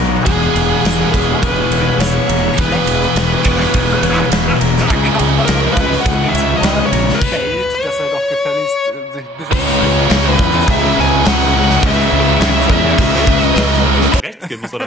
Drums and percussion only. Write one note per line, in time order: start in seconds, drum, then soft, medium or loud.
0.26 kick loud
0.26 ride medium
0.56 ride medium
0.85 snare medium
0.85 ride medium
1.14 kick medium
1.14 ride medium
1.43 kick loud
1.43 ride medium
1.72 ride medium
2.00 snare loud
2.00 ride medium
2.29 ride medium
2.58 kick loud
2.58 ride medium
2.87 ride medium
3.16 snare loud
3.16 ride medium
3.45 kick medium
3.45 ride medium
3.61 snare soft
3.74 kick loud
3.74 ride medium
4.03 ride medium
4.32 snare medium
4.32 ride medium
4.61 ride medium
4.78 snare soft
4.90 kick medium
4.90 ride medium
5.19 ride medium
5.48 snare loud
5.48 ride medium
5.77 kick medium
5.77 ride medium
5.93 snare soft
6.06 kick loud
6.06 ride medium
6.35 ride medium
6.63 snare medium
6.63 ride medium
6.93 ride medium
7.09 snare soft
7.22 kick loud
7.22 crash medium
9.53 kick loud
9.53 crash loud
10.10 snare loud
10.10 open hi-hat medium
10.10 tambourine loud
10.39 kick medium
10.67 kick loud
10.67 open hi-hat medium
11.25 snare loud
11.25 open hi-hat medium
11.25 tambourine loud
11.70 snare soft
11.83 kick loud
11.83 open hi-hat medium
12.41 snare loud
12.41 open hi-hat medium
12.41 tambourine loud
12.70 kick medium
12.98 kick loud
12.98 open hi-hat medium
13.27 kick medium
13.56 snare loud
13.56 open hi-hat medium
13.56 tambourine loud
13.73 snare soft
14.01 snare soft
14.14 kick loud
14.14 crash loud